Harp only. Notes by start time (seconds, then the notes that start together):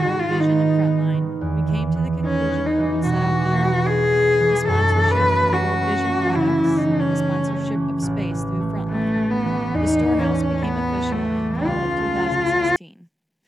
Already playing: G#2 F#3 G#3 B3 D#4
0.05 D#3
0.32 B3
0.59 D#4
0.86 B3
1.14 D#3
1.41 E2
1.69 E3
1.95 B3
2.24 D#4
2.51 B3
2.78 E3
3.05 B2
3.32 E3
3.59 B3
3.86 D#4
4.13 B3
4.40 E3
4.67 F#2
4.96 E3
5.25 A3
5.53 C#4
5.81 A3
6.08 E3
6.35 C#3
6.64 E3
6.92 A3
7.20 C#4
7.47 A3
7.75 E3
8.02 A1
8.31 E3
8.60 A3
8.88 B3
9.16 A3
9.45 E3
9.74 E2
10.03 E3
10.32 A3
10.62 B3
10.94 A3
11.29 E3
11.65 C#2
11.98 A3
12.30 C#3
12.61 B3